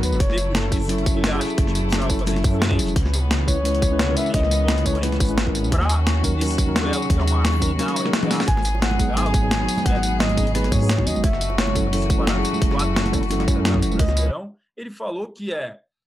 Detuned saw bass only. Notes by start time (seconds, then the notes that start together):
0.03 D#2
0.12 F#1
0.20 F#1
0.72 F#1
1.58 F#1
2.10 F#1
2.44 F#2
2.79 E1
2.96 C#2
3.48 C#2
4.34 C#2
4.86 C#2
5.20 G#1
5.55 G#1
5.64 B1
5.72 D#2
6.24 D#2
7.10 D#2
7.62 D#2
8.48 G#1
8.99 G#1
9.86 G#1
10.37 G#1
10.72 G#2
11.06 D#2
11.15 F#1
11.24 F#1
11.75 F#1
12.62 F#1
13.13 F#1
13.48 F#2
13.82 E1
13.99 C#2